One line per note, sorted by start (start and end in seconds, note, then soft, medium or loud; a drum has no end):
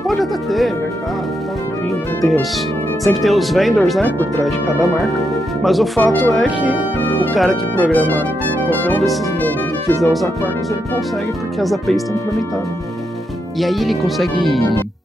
0.09 0.50 D#2 medium
0.09 2.05 G3 medium
0.09 2.01 A#3 medium
0.09 1.03 D#4 medium
0.09 2.01 G4 medium
0.09 2.05 A#4 medium
0.09 0.17 A#4 medium
0.09 concert bass drum medium
0.09 snare medium
0.24 0.31 G3 medium
0.24 0.30 D#4 medium
0.24 0.41 G4 medium
0.24 0.31 A#4 medium
0.41 0.47 G3 medium
0.41 0.47 D#4 medium
0.41 0.50 A4 medium
0.41 0.47 A#4 medium
0.41 snare medium
0.58 0.99 A#1 medium
0.58 1.35 A#4 medium
0.58 concert bass drum medium
0.58 snare medium
0.73 0.80 G3 soft
0.73 0.80 D#4 soft
0.73 0.80 A#4 soft
0.89 0.96 G3 medium
0.89 0.96 D#4 medium
0.89 0.96 A#4 medium
0.89 snare medium
1.06 1.48 D#2 medium
1.06 1.89 G4 medium
1.06 concert bass drum medium
1.06 snare medium
1.23 1.29 G3 medium
1.23 1.29 D#4 medium
1.23 1.29 A#4 medium
1.39 1.45 G3 medium
1.39 1.45 D#4 medium
1.39 1.45 A#4 medium
1.55 1.97 A#1 medium
1.55 1.71 C5 medium
1.55 concert bass drum medium
1.55 snare medium
1.71 1.77 G3 medium
1.71 1.78 D#4 medium
1.71 1.77 A#4 medium
1.71 1.88 D#5 medium
1.88 1.94 G3 medium
1.88 1.94 D#4 medium
1.88 1.94 A#4 medium
1.88 2.05 D5 medium
1.88 snare soft
2.04 2.46 D#2 medium
2.04 3.81 F3 medium
2.04 3.81 A3 medium
2.04 4.00 F4 medium
2.04 2.56 F4 medium
2.04 3.96 A4 medium
2.04 2.20 C5 medium
2.04 concert bass drum medium
2.04 snare medium
2.04 crash soft
2.20 2.28 F3 medium
2.20 2.27 C4 medium
2.20 2.28 A4 medium
2.20 2.27 D#5 medium
2.37 2.43 F3 medium
2.37 2.43 C4 medium
2.37 2.43 A4 medium
2.37 2.52 F5 medium
2.37 snare medium
2.53 2.94 D#2 medium
2.53 3.05 D#4 medium
2.53 2.69 D#5 medium
2.53 concert bass drum medium
2.53 snare medium
2.70 2.76 F3 medium
2.70 2.76 C4 medium
2.70 2.76 A4 medium
2.70 2.86 D5 medium
2.86 2.92 F3 medium
2.86 2.92 C4 medium
2.86 2.92 A4 medium
2.86 2.93 D#5 loud
2.86 snare soft
3.02 3.43 D#2 medium
3.02 3.51 C4 medium
3.02 3.25 D#5 loud
3.02 concert bass drum medium
3.02 snare medium
3.19 3.25 F3 medium
3.19 3.25 C4 medium
3.19 3.25 A4 medium
3.27 3.35 D5 medium
3.35 3.41 F3 medium
3.35 3.41 C4 medium
3.35 3.41 A4 medium
3.35 3.52 C5 medium
3.51 3.92 D#2 medium
3.51 3.97 C4 medium
3.51 3.75 A4 medium
3.51 concert bass drum medium
3.51 snare medium
3.68 3.74 F3 medium
3.68 3.74 C4 medium
3.68 3.74 A4 medium
3.77 3.81 A#4 medium
3.84 3.90 F3 medium
3.84 3.90 C4 medium
3.84 3.90 A4 medium
3.84 3.92 C5 medium
3.84 snare medium
3.98 4.41 D2 medium
3.98 5.91 F3 medium
3.98 5.91 A#3 medium
3.98 4.51 D4 medium
3.98 5.79 F4 medium
3.98 5.79 A#4 medium
3.98 4.09 D5 loud
3.98 concert bass drum medium
3.98 snare medium
4.16 4.22 F3 medium
4.16 4.23 A#3 medium
4.16 4.22 A#4 medium
4.16 4.24 A#4 medium
4.32 4.39 F3 medium
4.32 4.39 A#3 medium
4.32 4.39 A#4 medium
4.32 4.40 C5 medium
4.32 snare medium
4.49 4.90 D2 medium
4.49 4.98 F4 medium
4.49 5.27 D5 medium
4.49 concert bass drum medium
4.49 snare medium
4.65 4.71 F3 medium
4.65 4.71 A#3 medium
4.65 4.71 A#4 medium
4.82 4.88 F3 medium
4.82 4.88 A#3 medium
4.82 4.88 A#4 medium
4.82 snare soft
4.98 5.39 D2 medium
4.98 5.44 G4 medium
4.98 concert bass drum medium
4.98 snare medium
5.15 5.21 F3 medium
5.15 5.21 A#3 medium
5.15 5.21 A#4 medium
5.30 5.36 F3 medium
5.30 5.36 A#3 medium
5.30 5.37 A#4 medium
5.47 5.85 D2 medium
5.47 5.93 F4 medium
5.47 concert bass drum medium
5.47 snare medium
5.63 5.69 F3 medium
5.63 5.69 A#3 medium
5.63 5.69 A#4 medium
5.79 5.85 F3 medium
5.79 5.85 A#3 medium
5.79 5.85 A#4 medium
5.95 6.37 D#2 medium
5.95 7.87 G3 medium
5.95 7.87 A#3 medium
5.95 7.87 G4 medium
5.95 6.46 G4 medium
5.95 7.88 A#4 medium
5.95 6.04 D#5 loud
5.95 concert bass drum medium
5.95 snare medium
5.95 crash soft
6.11 6.17 G3 medium
6.11 6.17 A#3 medium
6.11 6.17 G4 medium
6.11 6.28 F5 loud
6.28 6.34 G3 medium
6.28 6.34 A#3 medium
6.28 6.34 G4 medium
6.28 6.44 D#5 loud
6.28 snare medium
6.44 6.85 A#1 medium
6.44 6.93 D#4 medium
6.44 6.90 G5 loud
6.44 concert bass drum medium
6.44 snare medium
6.62 6.67 G3 medium
6.62 6.67 A#3 medium
6.62 6.67 G4 medium
6.77 6.83 G3 medium
6.77 6.83 A#3 medium
6.77 6.83 G4 medium
6.77 snare medium
6.93 7.35 D#2 medium
6.93 7.45 C4 medium
6.93 7.26 D#5 loud
6.93 concert bass drum medium
6.93 snare medium
7.10 7.16 G3 medium
7.10 7.16 A#3 medium
7.10 7.16 G4 medium
7.26 7.32 G3 medium
7.26 7.32 A#3 medium
7.26 7.32 G4 medium
7.26 7.33 F5 loud
7.42 7.84 A#1 medium
7.42 7.92 A#3 medium
7.42 7.72 G5 loud
7.42 concert bass drum medium
7.42 snare medium
7.59 7.65 G3 medium
7.59 7.65 A#3 medium
7.59 7.65 G4 medium
7.75 7.81 G3 medium
7.75 7.81 A#3 medium
7.75 7.81 G4 medium
7.75 7.83 A5 loud
7.75 snare medium
7.91 8.32 D#2 medium
7.91 9.72 G3 medium
7.91 9.72 C4 medium
7.91 8.40 G4 medium
7.91 9.84 G4 medium
7.91 9.88 C5 medium
7.91 8.07 G5 loud
7.91 concert bass drum medium
7.91 snare medium
8.08 8.14 G3 medium
8.08 8.14 C4 medium
8.08 8.14 G4 medium
8.08 8.23 F5 loud
8.23 8.30 G3 medium
8.23 8.30 C4 medium
8.23 8.30 G4 medium
8.23 8.31 G5 loud
8.23 snare medium
8.39 8.81 D#2 medium
8.39 8.86 C4 medium
8.39 8.54 A5 loud
8.39 concert bass drum medium
8.39 snare medium
8.55 8.62 G3 medium
8.55 8.62 C4 medium
8.55 8.62 G4 medium
8.55 8.71 G5 medium
8.71 8.78 G3 medium
8.71 8.78 C4 medium
8.71 8.78 G4 medium
8.71 8.87 F5 loud
8.71 snare medium
8.88 9.30 D#2 medium
8.88 9.35 D#4 medium
8.88 8.96 D#5 loud
8.88 concert bass drum medium
8.88 snare medium
9.04 9.12 G3 medium
9.04 9.12 C4 medium
9.04 9.12 G4 medium
9.04 9.12 C5 medium
9.22 9.28 G3 medium
9.22 9.28 C4 medium
9.22 9.28 G4 medium
9.22 9.37 D5 medium
9.38 9.79 D#2 medium
9.38 9.73 F4 medium
9.38 9.53 C5 loud
9.38 concert bass drum medium
9.38 snare medium
9.54 9.60 G3 medium
9.54 9.60 C4 medium
9.54 9.60 G4 medium
9.54 9.69 D#5 medium
9.71 9.77 G3 medium
9.71 9.77 C4 medium
9.71 9.77 G4 medium
9.71 9.86 D5 loud
9.71 snare soft
9.86 10.28 E2 medium
9.86 10.82 G3 medium
9.86 11.30 A#3 medium
9.86 10.52 E4 medium
9.86 10.82 G4 medium
9.86 11.30 A#4 medium
9.86 9.95 C5 loud
9.86 concert bass drum medium
9.86 snare medium
9.86 crash soft
10.03 10.09 G3 medium
10.03 10.09 A#3 medium
10.03 10.09 G4 medium
10.03 10.11 D5 medium
10.20 10.26 G3 medium
10.20 10.26 A#3 medium
10.20 10.26 G4 medium
10.20 10.28 E5 medium
10.20 snare medium
10.36 10.77 E2 medium
10.36 10.52 D5 medium
10.36 concert bass drum medium
10.36 snare medium
10.52 10.58 G3 medium
10.52 10.59 A#3 medium
10.52 10.58 G4 soft
10.52 10.60 C5 medium
10.69 10.75 G3 medium
10.69 10.75 A#3 medium
10.69 10.75 G4 medium
10.69 10.76 D5 medium
10.69 snare soft
10.85 11.25 F2 medium
10.85 11.79 F3 medium
10.85 11.35 D4 medium
10.85 11.82 F4 medium
10.85 11.01 D5 medium
10.85 concert bass drum medium
10.85 snare medium
11.01 11.07 F3 medium
11.01 11.07 A#3 soft
11.01 11.07 D4 medium
11.01 11.18 C5 medium
11.17 11.24 F3 soft
11.17 11.24 A#3 soft
11.17 11.24 D4 medium
11.17 11.32 A#4 medium
11.33 11.70 F2 medium
11.33 11.82 C4 medium
11.33 11.82 D#4 medium
11.33 11.49 A4 medium
11.33 11.83 D#5 medium
11.33 concert bass drum medium
11.33 snare medium
11.50 11.56 F3 soft
11.50 11.56 C4 soft
11.50 11.56 D#4 soft
11.50 11.66 F4 medium
11.66 11.72 F3 soft
11.66 11.72 C4 soft
11.66 11.72 D#4 soft
11.66 11.82 C5 medium
11.66 snare soft
11.82 12.23 A#2 medium
11.82 12.26 F3 soft
11.82 13.25 D4 medium
11.82 12.29 D4 soft
11.82 13.58 F4 medium
11.82 13.25 A#4 medium
11.82 13.58 D5 medium
11.82 concert bass drum medium
11.82 snare medium
11.98 12.04 F3 soft
11.98 12.04 A#3 soft
11.98 12.04 D4 soft
12.14 12.20 F3 soft
12.14 12.20 A#3 soft
12.14 12.20 D4 soft
12.14 snare soft
12.31 12.72 F2 medium
12.31 12.39 D3 medium
12.31 concert bass drum medium
12.31 snare medium
12.47 12.53 F3 soft
12.47 12.63 F3 medium
12.47 12.53 A#3 soft
12.47 12.53 D4 soft
12.63 12.69 F3 soft
12.63 12.72 G3 medium
12.63 12.69 A#3 soft
12.63 12.69 D4 soft
12.63 snare soft
12.80 13.21 A#2 medium
12.80 12.88 F3 medium
12.80 concert bass drum medium
12.80 snare medium
12.96 13.04 D#3 medium
12.96 13.02 F3 soft
12.96 13.02 A#3 soft
12.96 13.02 D4 soft
13.11 13.19 F3 medium
13.11 13.18 F3 soft
13.11 13.18 A#3 soft
13.11 13.18 D4 soft
13.28 13.63 F2 medium
13.28 13.70 F2 medium
13.28 13.39 F3 medium
13.28 13.59 F4 medium
13.28 concert bass drum medium
13.28 snare medium
13.45 13.51 F3 soft
13.45 13.51 A#3 soft
13.45 13.51 D4 soft
13.54 13.57 D#3 soft
13.60 13.79 A2 medium
13.60 13.69 D3 soft
13.60 13.67 F3 soft
13.60 13.67 A#3 soft
13.60 13.67 D4 soft
13.60 13.76 A4 medium
13.77 14.19 D#2 medium
13.77 14.10 G2 medium
13.77 14.82 D#4 medium
13.77 14.10 G4 medium
13.77 14.82 C5 medium
13.77 concert bass drum medium
13.77 snare medium
13.77 crash medium
13.94 14.00 G3 medium
13.94 14.00 C4 medium
13.94 14.00 D#4 medium
13.94 snare medium
14.10 14.18 D#3 medium
14.10 14.16 G3 medium
14.10 14.16 C4 medium
14.10 14.16 D#4 medium
14.10 14.27 D#5 loud
14.10 snare medium
14.27 14.68 D#2 medium
14.27 14.44 D3 medium
14.27 14.82 G3 medium
14.27 14.42 D5 loud
14.27 concert bass drum medium
14.27 snare medium
14.42 14.58 C3 medium
14.42 14.49 G3 medium
14.42 14.49 C4 medium
14.42 14.49 D#4 medium
14.42 14.51 C5 medium
14.59 14.74 A#2 medium
14.59 14.65 G3 medium
14.59 14.65 C4 medium
14.59 14.65 D#4 medium
14.59 14.67 A#4 loud
14.75 14.82 D#2 medium
14.75 14.82 C3 medium
14.75 14.82 C5 loud
14.75 concert bass drum medium
14.75 snare medium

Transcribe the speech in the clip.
Pode até ter mercado, tá? enfim, né? Tem os, sempre tem os vendors, né, por trás de cada marca, mas o fato é que o cara que programa em qualquer um desses mundos e quiser usar Quarkus, ele consegue porque as APIs estão implementadas. E aí ele consegue,